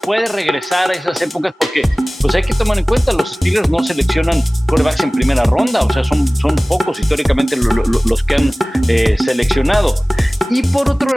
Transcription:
0.03 kick loud
0.03 closed hi-hat medium
0.18 cross-stick medium
0.26 open hi-hat loud
0.40 closed hi-hat soft
0.49 cross-stick loud
0.63 closed hi-hat medium
0.71 cross-stick medium
0.71 open hi-hat loud
0.86 cross-stick medium
0.86 closed hi-hat medium
0.94 closed hi-hat medium
1.08 cross-stick medium
1.16 kick loud
1.16 open hi-hat loud
1.31 closed hi-hat medium
1.62 snare medium
1.84 1.94 F1 loud
1.84 kick loud
1.84 cabasa medium
1.98 cross-stick medium
1.98 high conga medium
1.98 cabasa soft
2.07 open hi-hat loud
2.20 2.48 F1 loud
2.20 closed hi-hat medium
2.20 cabasa medium
2.29 cross-stick loud
2.29 cabasa soft
2.43 closed hi-hat soft
2.43 cabasa soft
2.51 3.15 F1 medium
2.51 cross-stick medium
2.51 open hi-hat loud
2.66 closed hi-hat medium
2.66 cabasa medium
2.74 cabasa medium
2.88 cross-stick medium
2.88 closed hi-hat medium
2.88 cabasa soft
2.97 kick loud
2.97 open hi-hat loud
3.11 closed hi-hat medium
3.11 cabasa medium
3.19 cross-stick loud
3.19 cabasa medium
3.33 closed hi-hat medium
3.33 cabasa soft
3.42 3.52 F2 loud
3.42 open hi-hat loud
3.56 closed hi-hat medium
3.56 cabasa medium
3.64 3.74 A#1 loud
3.64 kick loud
3.64 cabasa soft
3.79 cross-stick medium
3.79 closed hi-hat soft
3.79 high conga medium
3.79 cabasa soft
3.87 open hi-hat loud
4.01 4.28 A#1 loud
4.01 closed hi-hat medium
4.01 cabasa medium
4.09 cross-stick loud
4.09 cabasa medium
4.23 closed hi-hat soft
4.23 cabasa soft
4.32 4.96 A#1 medium
4.32 open hi-hat loud
4.46 closed hi-hat medium
4.46 cabasa medium
4.54 cabasa medium
4.69 cross-stick medium
4.69 closed hi-hat medium
4.69 cabasa soft
4.77 kick loud
4.77 open hi-hat loud
4.77 high conga medium
4.91 closed hi-hat medium
4.91 cabasa medium
5.00 cross-stick loud
5.00 cabasa medium
5.14 closed hi-hat soft
5.14 high conga medium
5.14 cabasa soft
5.22 5.40 G#1 medium
5.22 open hi-hat loud
5.36 closed hi-hat medium
5.36 cabasa medium
5.45 5.55 C#2 loud
5.45 kick loud
5.45 cabasa medium
5.59 cross-stick medium
5.59 high conga medium
5.59 cabasa soft
5.67 open hi-hat loud
5.81 6.09 C#2 loud
5.81 closed hi-hat medium
5.81 cabasa medium
5.90 cross-stick loud
5.90 cabasa medium
6.04 closed hi-hat soft
6.04 cabasa soft
6.12 6.76 C#2 medium
6.12 cross-stick medium
6.12 open hi-hat medium
6.27 closed hi-hat medium
6.27 cabasa medium
6.35 cabasa medium
6.49 cross-stick medium
6.49 closed hi-hat medium
6.49 cabasa soft
6.57 kick loud
6.57 open hi-hat loud
6.72 closed hi-hat medium
6.72 cabasa medium
6.80 cross-stick loud
6.80 cabasa medium
6.94 closed hi-hat medium
6.94 cabasa soft
7.03 7.13 G#1 loud
7.03 open hi-hat medium
7.17 closed hi-hat medium
7.17 cabasa medium
7.25 7.35 D#1 loud
7.25 kick loud
7.25 cabasa medium
7.39 cross-stick medium
7.39 closed hi-hat soft
7.39 high conga medium
7.39 cabasa soft
7.48 open hi-hat loud
7.62 7.89 D#1 loud
7.62 closed hi-hat medium
7.62 cabasa medium
7.71 cross-stick loud
7.71 cabasa medium
7.85 closed hi-hat soft
7.85 cabasa soft
7.93 8.37 D#1 medium
7.93 open hi-hat medium
8.07 closed hi-hat medium
8.07 cabasa medium
8.16 cabasa medium
8.30 cross-stick medium
8.30 closed hi-hat medium
8.30 cabasa soft
8.38 8.48 A#1 medium
8.38 kick loud
8.38 open hi-hat loud
8.38 high conga medium
8.52 closed hi-hat medium
8.52 cabasa medium
8.61 cross-stick loud
8.61 cabasa medium
8.75 kick medium
8.75 closed hi-hat medium
8.75 high conga medium
8.75 cabasa soft
8.83 8.99 D#2 loud
8.83 open hi-hat medium
8.97 9.03 A#1 medium
8.97 closed hi-hat medium
8.97 cabasa medium
9.06 9.16 F1 loud
9.06 kick loud
9.06 cabasa medium
9.20 cross-stick medium
9.20 high conga medium
9.20 cabasa soft
9.28 open hi-hat loud
9.42 9.70 F1 loud
9.42 closed hi-hat medium
9.42 cabasa medium
9.51 cross-stick loud
9.51 cabasa medium
9.65 closed hi-hat soft
9.65 cabasa soft
9.73 10.37 F1 medium
9.73 cross-stick medium
9.73 open hi-hat medium
9.88 closed hi-hat medium
9.88 cabasa medium
9.96 cabasa medium
10.10 cross-stick medium
10.10 closed hi-hat medium
10.10 cabasa soft
10.19 kick loud
10.19 open hi-hat loud
10.33 closed hi-hat medium
10.33 cabasa medium
10.41 cross-stick loud
10.41 cabasa medium
10.55 closed hi-hat medium
10.55 cabasa soft
10.64 10.74 F2 loud
10.64 open hi-hat medium
10.78 closed hi-hat medium
10.78 cabasa medium
10.86 10.96 A#1 loud
10.86 kick loud
10.86 cabasa medium
11.01 cross-stick medium
11.01 closed hi-hat soft
11.01 high conga medium
11.01 cabasa soft

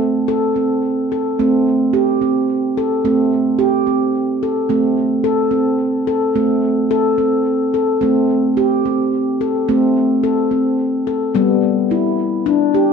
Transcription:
0.00 0.65 A3 medium
0.00 0.28 C4 medium
0.28 0.56 A4 medium
0.56 1.11 C4 medium
1.12 1.39 A4 medium
1.39 2.31 A3 medium
1.39 1.94 C4 medium
1.93 2.21 G4 medium
2.22 2.77 C4 medium
2.77 3.05 A4 medium
3.05 3.97 A3 medium
3.05 3.60 C4 medium
3.59 3.87 G4 medium
3.87 4.42 C4 medium
4.43 4.70 A4 medium
4.69 5.62 A3 medium
4.69 5.25 C4 medium
5.24 5.52 A4 medium
5.51 6.07 C4 medium
6.07 6.36 A4 medium
6.35 7.28 A3 medium
6.35 6.91 C4 medium
6.91 7.19 A4 medium
7.18 7.74 C4 medium
7.74 8.02 A4 medium
8.01 8.95 A3 medium
8.01 8.57 C4 medium
8.57 8.85 G4 medium
8.86 9.41 C4 medium
9.41 9.69 A4 medium
9.69 10.61 A3 medium
9.69 10.24 C4 medium
10.24 10.52 A4 medium
10.51 11.07 C4 medium
11.07 11.35 A4 medium
11.35 12.28 G3 medium
11.35 11.91 B3 medium
11.91 12.47 E4 medium
12.46 12.74 D4 medium
12.75 12.92 G4 medium

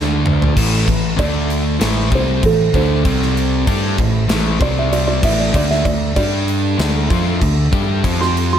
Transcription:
0.00 0.53 D2 medium
0.00 0.55 D3 medium
0.00 0.55 A3 loud
0.00 0.56 D4 loud
0.00 0.56 D4 medium
0.00 0.55 A4 medium
0.00 0.55 A5 medium
0.26 mid tom medium
0.42 floor tom medium
0.55 0.86 A1 medium
0.55 0.85 A2 medium
0.55 0.85 E3 loud
0.55 0.87 A3 loud
0.55 1.18 A3 medium
0.55 1.18 E4 medium
0.55 1.18 B4 medium
0.55 kick loud
0.55 crash loud
0.55 crash medium
0.86 1.17 A1 medium
0.86 1.12 A2 medium
0.86 1.12 E3 medium
0.86 kick medium
0.86 crash medium
1.16 1.77 D2 medium
1.16 1.79 D3 medium
1.16 1.79 A3 medium
1.16 1.79 D4 loud
1.16 1.80 D4 medium
1.16 1.80 A4 medium
1.16 2.10 D5 loud
1.16 1.80 E5 medium
1.16 kick loud
1.16 crash medium
1.50 crash medium
1.79 2.10 A1 loud
1.79 2.10 A2 medium
1.79 2.10 E3 loud
1.79 3.03 A3 medium
1.79 2.11 A3 loud
1.79 3.04 E4 medium
1.79 3.04 C5 medium
1.79 snare loud
1.79 crash medium
2.12 2.41 C2 medium
2.12 2.42 C3 medium
2.12 2.42 G3 loud
2.12 2.42 C4 loud
2.12 2.44 C5 medium
2.12 kick loud
2.12 crash medium
2.43 2.72 A1 medium
2.43 2.68 A2 medium
2.43 2.68 E3 medium
2.43 2.75 A4 medium
2.43 kick medium
2.43 crash medium
2.73 3.03 D2 medium
2.73 3.04 D3 loud
2.73 3.04 A3 loud
2.73 3.04 D4 loud
2.73 3.95 C5 medium
2.73 kick loud
2.73 crash medium
3.04 3.63 C2 loud
3.04 3.66 C3 medium
3.04 3.65 G3 loud
3.04 3.66 C4 loud
3.04 3.68 C4 medium
3.04 3.67 G4 medium
3.04 3.67 D5 medium
3.04 kick loud
3.04 crash medium
3.22 snare soft
3.37 crash medium
3.67 3.96 G2 medium
3.67 3.97 G3 medium
3.67 4.61 A3 medium
3.67 3.98 D4 medium
3.67 4.60 E4 medium
3.67 3.98 G4 loud
3.67 4.60 C5 medium
3.67 kick loud
3.67 crash medium
3.98 4.27 A1 medium
3.98 4.23 A2 medium
3.98 4.23 E3 medium
3.98 kick loud
3.98 crash medium
4.28 4.58 A1 medium
4.28 4.59 A2 medium
4.28 4.59 E3 loud
4.28 4.59 A3 loud
4.28 snare loud
4.28 crash medium
4.59 5.19 C2 loud
4.59 5.21 C3 medium
4.59 5.22 G3 loud
4.59 5.22 C4 medium
4.59 5.23 C4 medium
4.59 5.22 G4 medium
4.59 5.22 D5 medium
4.59 4.76 D5 loud
4.59 kick loud
4.59 crash medium
4.79 4.92 E5 medium
4.93 5.06 D5 loud
4.93 crash medium
5.07 5.22 D5 loud
5.22 5.52 A1 loud
5.22 5.52 A2 loud
5.22 5.52 E3 loud
5.22 5.53 A3 medium
5.22 5.51 A3 loud
5.22 5.53 E4 medium
5.22 5.53 B4 medium
5.22 5.38 E5 loud
5.22 kick loud
5.22 crash loud
5.40 5.54 D5 medium
5.52 5.83 D2 loud
5.52 5.83 D3 loud
5.52 5.83 A3 loud
5.52 5.84 D4 loud
5.52 6.15 D4 medium
5.52 6.78 A4 medium
5.52 5.70 D5 loud
5.52 6.16 E5 medium
5.52 kick loud
5.52 crash medium
5.71 5.85 E5 medium
5.71 snare soft
5.84 6.14 D2 medium
5.84 6.10 D3 medium
5.84 6.10 A3 medium
5.84 6.15 D5 medium
5.84 kick medium
5.84 crash medium
6.16 6.75 G2 loud
6.16 6.77 G3 loud
6.16 6.78 G3 medium
6.16 8.02 D4 medium
6.16 6.77 D4 loud
6.16 6.78 G4 loud
6.16 7.37 D5 loud
6.16 kick loud
6.16 crash medium
6.48 crash medium
6.78 7.08 D2 loud
6.78 7.09 D3 loud
6.78 7.09 A3 loud
6.78 7.09 D4 loud
6.78 8.03 A4 medium
6.78 8.03 E5 medium
6.78 snare loud
6.78 crash medium
7.09 7.40 F2 medium
7.09 7.40 F3 medium
7.09 7.40 C4 loud
7.09 7.40 F4 loud
7.09 kick loud
7.09 crash medium
7.41 7.71 D2 medium
7.41 7.66 D3 medium
7.41 7.66 A3 medium
7.41 kick medium
7.41 crash medium
7.71 8.02 G2 loud
7.71 8.02 G3 loud
7.71 8.03 D4 loud
7.71 8.03 G4 loud
7.71 kick loud
7.71 crash medium
8.04 8.59 F2 loud
8.04 8.59 F3 loud
8.04 8.59 F3 medium
8.04 8.59 C4 loud
8.04 8.59 C4 medium
8.04 8.59 F4 medium
8.04 8.59 G4 medium
8.04 kick loud
8.04 crash medium
8.21 8.35 C6 medium
8.21 snare soft
8.37 crash medium
8.53 8.59 C6 medium

